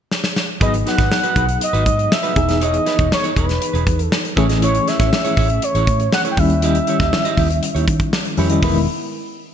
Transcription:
0.11 snare
0.24 snare
0.36 snare
0.60 fingered electric bass G#1, tine electric piano F#3 B3 D#4 G#4, clean electric guitar D#4 F#4 B4, analog synth lead D#5, kick, closed hi-hat
0.74 closed hi-hat
0.86 clean electric guitar D#4 F#4 B4, analog synth lead F#5, snare, closed hi-hat
0.97 fingered electric bass G#1, clean electric guitar D#4 F#4 B4, kick, snare, closed hi-hat
1.12 snare
1.23 clean electric guitar D#4 F#4 B4, closed hi-hat
1.36 fingered electric bass B1, clean electric guitar D#4 F#4 B4, kick, closed hi-hat
1.48 muted clean electric guitar stroke, closed hi-hat
1.61 analog synth lead D#5, muted clean electric guitar stroke, closed hi-hat
1.73 fingered electric bass G#1, clean electric guitar D#4 F#4 B4, closed hi-hat
1.86 fingered electric bass G#2, muted clean electric guitar stroke, kick, closed hi-hat
1.98 muted clean electric guitar stroke, closed hi-hat
2.10 analog synth lead E5, muted clean electric guitar stroke, snare
2.23 clean electric guitar D#4 F#4 B4, closed hi-hat
2.36 fingered electric bass E1, tine electric piano E3 B3 D#4 G#4, kick, closed hi-hat
2.48 muted clean electric guitar stroke, snare, closed hi-hat
2.61 clean electric guitar D#4 G#4 C#5, analog synth lead D#5, closed hi-hat
2.74 closed hi-hat
2.86 clean electric guitar D#4 G#4 B4, snare, closed hi-hat
2.99 fingered electric bass E1, clean electric guitar D#4 G#4 C#5, kick, closed hi-hat
3.11 analog synth lead C#5, muted clean electric guitar stroke, snare
3.23 clean electric guitar D#4 G#4 C#5, closed hi-hat
3.36 fingered electric bass E1, clean electric guitar D#4 G#4 C#5, analog synth lead B4, kick, closed hi-hat
3.48 muted clean electric guitar stroke, snare, closed hi-hat
3.61 muted clean electric guitar stroke, closed hi-hat
3.73 fingered electric bass E1, clean electric guitar D#4 G#4 B4, closed hi-hat
3.86 fingered electric bass E2, muted clean electric guitar stroke, kick, closed hi-hat
3.99 muted clean electric guitar stroke, closed hi-hat
4.05 analog synth lead A4
4.12 muted clean electric guitar stroke, snare
4.24 muted clean electric guitar stroke, closed hi-hat
4.36 fingered electric bass A1, tine electric piano E3 A3 C#4 G#4, clean electric guitar E4 G#4 C#5, kick, closed hi-hat
4.49 clean electric guitar E4 G#4 D#5, snare, closed hi-hat
4.62 clean electric guitar E4 G#4 C#5, analog synth lead C#5, closed hi-hat
4.75 closed hi-hat
4.87 clean electric guitar E4 G#4 C#5, analog synth lead E5, snare, closed hi-hat
4.99 fingered electric bass A1, clean electric guitar E4 G#4 C#5, kick, snare, closed hi-hat
5.13 snare
5.24 clean electric guitar E4 G#4 C#5, closed hi-hat
5.37 fingered electric bass A1, clean electric guitar E4 G#4 C#5, kick, open hi-hat
5.50 muted clean electric guitar stroke, closed hi-hat
5.62 analog synth lead C#5, muted clean electric guitar stroke, closed hi-hat
5.75 fingered electric bass A1, clean electric guitar E4 G#4 C#5, closed hi-hat
5.87 fingered electric bass A2, muted clean electric guitar stroke, kick, closed hi-hat
6.00 muted clean electric guitar stroke, closed hi-hat
6.12 analog synth lead F#5, muted clean electric guitar stroke, snare
6.25 clean electric guitar E4 G#4 C#5, closed hi-hat
6.31 analog synth lead G5
6.36 fingered electric bass D#2, tine electric piano D#3 G3 C#4 E4, analog synth lead E5, muted clean electric guitar stroke, kick, open hi-hat
6.50 muted clean electric guitar stroke, closed hi-hat
6.62 clean electric guitar E4 G4 D#5, closed hi-hat
6.75 closed hi-hat
6.87 clean electric guitar E4 G4 C#5, closed hi-hat
7.00 fingered electric bass D#2, clean electric guitar E4 G4 D#5, kick, snare, closed hi-hat
7.13 muted clean electric guitar stroke, snare
7.25 clean electric guitar E4 G4 D#5, closed hi-hat
7.37 fingered electric bass D#2, clean electric guitar E4 G4 D#5, kick, open hi-hat
7.50 muted clean electric guitar stroke, closed hi-hat
7.63 muted clean electric guitar stroke, closed hi-hat
7.75 fingered electric bass D#2, clean electric guitar E4 G4 C#5, closed hi-hat
7.87 fingered electric bass D#3, muted clean electric guitar stroke, kick, closed hi-hat
8.00 muted clean electric guitar stroke, kick, closed hi-hat
8.13 muted clean electric guitar stroke, snare
8.25 muted clean electric guitar stroke, closed hi-hat
8.37 fingered electric bass F2, tine electric piano D#3 G3 C#4 E4, clean electric guitar E4 G4 C#5, open hi-hat
8.50 clean electric guitar E4 G4 D#5, closed hi-hat
8.62 fingered electric bass E1, tine electric piano D#3 G#3 B3 E4, clean electric guitar D#4 G#4 B4, kick, open hi-hat

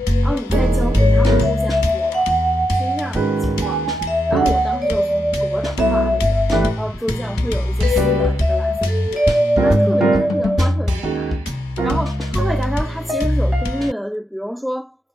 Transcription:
Already playing: vibraphone B4
0.07 upright bass F#1, hi-hat pedal, ride
0.36 muted upright bass stroke, ride
0.50 upright bass E1, grand piano E3 A#3 D#4 G#4 C#5, ride
0.95 upright bass G#1, vibraphone C#5, hi-hat pedal, ride
1.25 grand piano C#3 F#3 B3 E4 A#4, snare, ride
1.38 upright bass C#2, ride
1.43 vibraphone E5
1.69 vibraphone E5, snare
1.83 upright bass D#2, hi-hat pedal, ride
2.12 vibraphone F#5, ride
2.26 upright bass E2, ride
2.70 upright bass F#2, hi-hat pedal, ride
2.99 ride
3.13 upright bass G#2, grand piano D#3 G#3 C#4 F#4 B4, ride
3.44 kick
3.58 upright bass D#2, hi-hat pedal, ride
3.62 vibraphone G#5
3.88 snare
4.01 upright bass E2, ride
4.07 vibraphone E5
4.32 grand piano D3 G3 C#4 F#4 A4
4.37 vibraphone F#5
4.46 upright bass D2, hi-hat pedal, ride
4.72 vibraphone C#5
4.82 vibraphone D5
4.90 upright bass E2, ride
4.96 vibraphone D5
5.33 upright bass C#2, hi-hat pedal, ride
5.64 snare
5.77 upright bass B1, grand piano F#3 B3 E4 A4 C#5, vibraphone E5, ride
6.20 upright bass G1, hi-hat pedal, ride
6.49 grand piano E3 A3 D4 G4 B4, snare, ride
6.64 upright bass A1, ride
6.94 muted upright bass stroke
7.08 upright bass A#1, hi-hat pedal, ride
7.38 kick, ride
7.51 upright bass B1, ride
7.80 vibraphone B4, kick, crash
7.96 upright bass C#2, grand piano G3 C#4 F#4 B4 D5, hi-hat pedal
8.25 kick
8.39 upright bass D2, vibraphone E5, ride
8.81 upright bass F#2, hi-hat pedal, ride
8.88 vibraphone A4
9.11 muted upright bass stroke, ride
9.16 vibraphone D5
9.27 upright bass A#2, snare, ride
9.56 grand piano D3 G3 C4 F4 A#4, kick
9.70 upright bass G#2, hi-hat pedal
9.86 mid tom
10.00 grand piano D3 G3 C4 F4 A#4, mid tom
10.14 upright bass G2, mid tom
10.30 mid tom
10.44 muted upright bass stroke, mid tom
10.58 upright bass F2, snare, hi-hat pedal
10.88 kick, crash
11.03 upright bass D#2, grand piano D#3 G#3 C#4 F#4
11.31 kick
11.46 upright bass C2, hi-hat pedal, ride
11.76 grand piano F#3 C4 F4 A#4 F5, ride
11.90 upright bass C#2, ride
12.05 snare
12.20 snare
12.33 upright bass G#1, hi-hat pedal, ride
12.38 grand piano C#5
12.63 ride
12.77 upright bass A#1, ride
13.09 grand piano D#5
13.20 upright bass C2, hi-hat pedal, ride
13.52 grand piano F5
13.65 upright bass A#1, ride
13.80 snare

